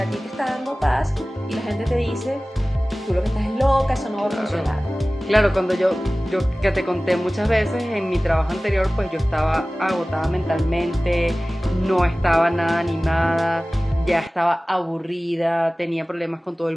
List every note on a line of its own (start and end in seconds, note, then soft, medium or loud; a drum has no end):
0.00 0.10 A2 medium
0.00 0.80 G3 medium
0.00 0.80 C4 medium
0.00 0.81 D4 medium
0.00 0.82 E4 medium
0.00 0.82 G4 medium
0.00 0.12 C5 medium
0.00 0.78 C5 medium
0.00 0.47 D5 medium
0.00 0.78 E5 medium
0.00 0.83 E5 medium
0.00 0.78 G5 medium
0.00 0.11 D6 medium
0.00 0.78 D6 medium
0.11 0.30 C5 medium
0.11 snare loud
0.11 closed hi-hat medium
0.11 darbuka tek medium
0.31 snare medium
0.31 darbuka tek soft
0.46 0.64 D5 medium
0.46 snare medium
0.46 closed hi-hat medium
0.46 darbuka tek medium
0.66 0.80 C6 medium
0.66 closed hi-hat soft
0.66 darbuka tek soft
0.81 1.02 A1 medium
0.81 1.15 G4 medium
0.81 6.36 A4 medium
0.81 14.27 E5 medium
0.81 6.36 G5 medium
0.81 14.27 C6 medium
0.81 kick loud
0.81 closed hi-hat medium
0.81 darbuka tek soft
1.00 1.15 G1 medium
1.00 darbuka tek soft
1.16 2.00 G3 medium
1.16 2.02 C4 medium
1.16 2.02 E4 medium
1.16 1.34 A4 medium
1.16 closed hi-hat medium
1.16 darbuka tek medium
1.35 1.69 C5 medium
1.35 darbuka tek soft
1.35 darbuka dum medium
1.51 snare loud
1.51 closed hi-hat medium
1.51 darbuka tek medium
1.70 1.80 E5 medium
1.70 closed hi-hat soft
1.70 darbuka tek soft
1.70 darbuka dum medium
1.85 2.03 D2 medium
1.85 2.20 G4 medium
1.85 closed hi-hat medium
1.85 darbuka tek medium
2.05 2.14 G3 medium
2.05 2.14 B3 medium
2.05 2.14 C4 medium
2.05 2.15 E4 medium
2.05 darbuka tek soft
2.05 darbuka dum medium
2.21 2.38 A4 medium
2.21 closed hi-hat medium
2.21 darbuka tek soft
2.40 2.73 C5 medium
2.40 darbuka tek soft
2.56 2.73 G1 loud
2.56 snare soft
2.56 closed hi-hat medium
2.56 darbuka tek medium
2.75 2.84 E5 medium
2.75 kick medium
2.75 darbuka tek soft
2.90 3.25 G4 medium
2.90 snare loud
2.90 open hi-hat medium
2.90 darbuka tek soft
3.10 kick medium
3.10 darbuka tek soft
3.26 3.43 A1 loud
3.26 3.43 A4 medium
3.26 snare soft
3.26 closed hi-hat medium
3.26 darbuka tek medium
3.45 3.78 C5 medium
3.45 darbuka tek soft
3.61 3.81 A1 medium
3.61 kick loud
3.61 closed hi-hat medium
3.61 darbuka tek medium
3.79 3.94 G1 medium
3.79 3.89 E5 medium
3.79 closed hi-hat soft
3.79 darbuka tek soft
3.95 4.80 G3 medium
3.95 4.81 C4 medium
3.95 4.81 D4 medium
3.95 4.29 G4 medium
3.95 closed hi-hat medium
3.95 darbuka tek loud
4.14 darbuka tek soft
4.30 4.48 A4 medium
4.30 snare loud
4.30 closed hi-hat medium
4.30 darbuka tek medium
4.49 4.83 C5 medium
4.49 darbuka tek soft
4.49 darbuka dum medium
4.65 4.82 D2 medium
4.65 closed hi-hat medium
4.65 darbuka tek medium
4.84 5.85 G3 medium
4.84 5.87 C4 medium
4.84 5.87 D4 loud
4.84 4.94 E5 medium
4.84 darbuka tek soft
4.84 darbuka dum medium
5.00 5.34 G4 medium
5.00 kick loud
5.00 closed hi-hat medium
5.00 darbuka tek medium
5.18 snare medium
5.18 darbuka tek soft
5.34 5.52 G1 loud
5.34 5.52 A4 medium
5.34 closed hi-hat medium
5.34 darbuka tek medium
5.54 5.87 C5 medium
5.54 closed hi-hat soft
5.54 darbuka tek soft
5.70 snare loud
5.70 closed hi-hat medium
5.70 darbuka tek medium
5.89 6.38 G3 medium
5.89 6.39 C4 medium
5.89 6.39 E4 loud
5.89 5.98 E5 medium
5.89 snare medium
5.89 darbuka tek soft
6.05 6.22 A1 loud
6.05 6.38 G4 medium
6.05 snare medium
6.05 closed hi-hat medium
6.05 darbuka tek medium
6.24 snare soft
6.24 darbuka tek soft
6.40 6.61 A1 loud
6.40 11.95 G4 medium
6.40 6.57 C5 medium
6.40 11.95 D5 medium
6.40 kick loud
6.40 closed hi-hat loud
6.40 darbuka tek medium
6.59 6.73 G1 medium
6.59 6.92 D5 medium
6.59 darbuka tek soft
6.74 7.59 G3 medium
6.74 7.59 C4 medium
6.74 7.60 D4 medium
6.74 closed hi-hat medium
6.74 darbuka tek loud
6.78 7.61 E4 medium
6.93 7.03 E5 medium
6.93 darbuka tek soft
6.93 darbuka dum medium
7.09 7.43 G4 medium
7.09 snare loud
7.09 closed hi-hat medium
7.09 darbuka tek medium
7.29 closed hi-hat soft
7.29 darbuka tek soft
7.29 darbuka dum medium
7.45 7.61 D2 medium
7.45 7.62 C5 medium
7.45 closed hi-hat medium
7.45 darbuka tek loud
7.63 7.72 G3 medium
7.63 7.72 C4 medium
7.63 7.72 D4 medium
7.63 7.73 E4 loud
7.63 7.96 D5 medium
7.63 darbuka tek soft
7.63 darbuka dum medium
7.80 closed hi-hat medium
7.80 darbuka tek medium
7.98 8.08 E5 medium
7.98 darbuka tek soft
8.14 8.31 G1 loud
8.14 8.48 G4 medium
8.14 snare soft
8.14 closed hi-hat medium
8.14 darbuka tek medium
8.33 kick medium
8.33 darbuka tek soft
8.49 8.66 C5 medium
8.49 snare loud
8.49 open hi-hat medium
8.49 darbuka tek medium
8.68 9.01 D5 medium
8.68 kick medium
8.68 darbuka tek soft
8.84 9.01 A1 medium
8.84 snare medium
8.84 closed hi-hat medium
8.84 darbuka tek medium
9.03 9.12 E5 medium
9.03 darbuka tek soft
9.19 9.40 A1 loud
9.19 9.53 G4 medium
9.19 kick loud
9.19 closed hi-hat loud
9.19 darbuka tek medium
9.38 9.52 G1 medium
9.38 closed hi-hat soft
9.38 darbuka tek soft
9.53 10.38 G3 medium
9.53 10.39 C4 medium
9.53 10.39 D4 medium
9.53 9.71 C5 medium
9.53 closed hi-hat medium
9.53 darbuka tek loud
9.58 10.40 E4 medium
9.73 10.06 D5 medium
9.73 darbuka tek soft
9.89 snare loud
9.89 closed hi-hat medium
9.89 darbuka tek medium
10.08 10.17 E5 medium
10.08 darbuka tek soft
10.08 darbuka dum medium
10.23 10.41 D2 medium
10.23 10.57 G4 medium
10.23 closed hi-hat medium
10.23 darbuka tek loud
10.42 11.43 G3 medium
10.42 11.44 C4 medium
10.42 11.45 D4 medium
10.42 11.45 E4 loud
10.42 darbuka tek soft
10.42 darbuka dum medium
10.58 10.76 C5 medium
10.58 kick loud
10.58 closed hi-hat medium
10.58 darbuka tek medium
10.77 11.10 D5 medium
10.77 snare medium
10.77 darbuka tek soft
10.93 11.61 A1 loud
10.93 closed hi-hat medium
10.93 darbuka tek medium
11.12 11.22 E5 medium
11.12 closed hi-hat soft
11.12 darbuka tek soft
11.28 11.62 G4 medium
11.28 snare loud
11.28 closed hi-hat medium
11.28 darbuka tek soft
11.46 snare medium
11.46 darbuka tek soft
11.63 11.80 G1 medium
11.63 12.29 G3 medium
11.63 12.30 C4 medium
11.63 12.30 E4 medium
11.63 11.80 C5 medium
11.63 snare medium
11.63 closed hi-hat medium
11.63 darbuka tek medium
11.82 11.98 D5 medium
11.82 snare soft
11.82 darbuka tek soft
11.98 12.19 A1 loud
11.98 14.27 E3 medium
11.98 14.27 E4 medium
11.98 12.31 G4 medium
11.98 14.27 A4 medium
11.98 14.27 G5 medium
11.98 kick loud
11.98 closed hi-hat loud
11.98 darbuka tek medium
12.16 12.31 G1 medium
12.16 darbuka tek soft
12.32 13.17 G3 medium
12.32 13.18 C4 medium
12.32 12.50 A4 medium
12.32 closed hi-hat medium
12.32 darbuka tek medium
12.36 13.19 E4 medium
12.51 12.85 C5 medium
12.51 darbuka tek soft
12.51 darbuka dum medium
12.67 snare loud
12.67 closed hi-hat medium
12.67 darbuka tek medium
12.86 12.96 E5 medium
12.86 closed hi-hat soft
12.86 darbuka tek soft
12.86 darbuka dum medium
13.02 13.19 D2 medium
13.02 13.36 G4 medium
13.02 closed hi-hat medium
13.02 darbuka tek medium
13.21 13.30 G3 medium
13.21 13.30 B3 medium
13.21 13.31 C4 medium
13.21 13.31 E4 loud
13.21 darbuka tek soft
13.21 darbuka dum medium
13.37 13.54 A4 medium
13.37 closed hi-hat medium
13.37 darbuka tek medium
13.56 13.89 C5 medium
13.56 darbuka tek soft
13.73 13.89 G1 loud
13.73 snare soft
13.73 closed hi-hat medium
13.73 darbuka tek medium
13.91 14.00 E5 medium
13.91 kick medium
13.91 darbuka tek soft
14.07 14.27 G4 medium
14.07 snare loud
14.07 open hi-hat medium
14.07 darbuka tek medium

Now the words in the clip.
a ti te está dando paz y la gente te dice, tú lo que estás es loca, eso no va a Claro. funcionar. Claro, cuando yo, yo que te conté muchas veces en mi trabajo anterior, pues yo estaba agotada mentalmente, no estaba nada animada, ya estaba aburrida, tenía problemas con todo el